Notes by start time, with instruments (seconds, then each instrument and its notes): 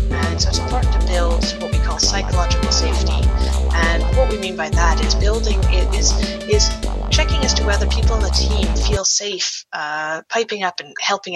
Already playing: ambient pad A3 G4 C5
0.10 wobble bass E2, horn section C4 E4 G4 A4, snare, shekere
0.23 snare, closed hi-hat, shekere
0.40 wobble bass E2, kick, closed hi-hat, shekere
0.53 horn section C4 E4 G4 A4, shekere
0.70 wobble bass A1, snare, closed hi-hat, shekere
0.83 wobble bass A1, horn section C4 E4 G4 A4, ambient pad D5, kick, closed hi-hat, shekere
1.01 closed hi-hat, shekere
1.13 shekere
1.31 snare, closed hi-hat, shekere
1.42 lead electric guitar D5, snare, closed hi-hat, shekere
1.61 lead electric guitar D5, closed hi-hat
1.73 horn section C4 E4 G4 A4, kick, shekere
1.91 closed hi-hat, shekere
2.03 wobble bass G1, closed hi-hat, shekere
2.33 horn section C4 E4 G4 A4, lead electric guitar C5, kick, shekere
2.50 kick, shekere
2.63 wobble bass C2, snare, closed hi-hat, shekere
2.80 horn section C4 E4 G4 A4, shekere
2.93 shekere
3.10 closed hi-hat, shekere
3.23 wobble bass C2, horn section C4 E4 G4 A4, kick, closed hi-hat, shekere
3.41 closed hi-hat, shekere
3.44 closed hi-hat
3.47 closed hi-hat
3.50 closed hi-hat, shekere
3.71 closed hi-hat, shekere
3.83 wobble bass A1, lead electric guitar C5, snare, closed hi-hat, shekere
4.01 closed hi-hat
4.13 horn section C4 E4 G4 A4, kick, shekere
4.31 closed hi-hat, shekere
4.43 closed hi-hat, shekere
4.73 wobble bass A1, horn section C4 E4 G4 A4, kick, shekere
4.91 snare, shekere
5.02 snare, closed hi-hat, shekere
5.20 kick, shekere
5.33 shekere
5.50 snare, closed hi-hat, shekere
5.63 wobble bass A1, horn section C4 E4 G4 A4, kick, closed hi-hat, shekere
5.80 closed hi-hat, shekere
5.92 shekere
6.10 snare, closed hi-hat, shekere
6.23 lead electric guitar D5, snare, closed hi-hat, shekere
6.41 lead electric guitar D5, closed hi-hat
6.53 horn section C4 E4 G4 A4, lead electric guitar E5, kick, shekere
6.71 closed hi-hat, shekere
6.83 wobble bass G1, closed hi-hat, shekere
7.13 horn section C4 E4 G4 A4, kick, shekere
7.30 kick, shekere
7.43 wobble bass C2, lead electric guitar D5, snare, closed hi-hat, shekere
7.61 horn section C4 E4 G4 A4, shekere
7.73 shekere
7.90 closed hi-hat, shekere
8.03 wobble bass C2, horn section C4 E4 G4 A4, kick, closed hi-hat, shekere
8.20 closed hi-hat, shekere
8.33 shekere
8.51 snare, closed hi-hat, shekere
8.63 wobble bass A1, snare, closed hi-hat, shekere
8.80 closed hi-hat, shekere
8.93 wobble bass E2, horn section C4 E4 G4 A4, lead electric guitar D5, kick, shekere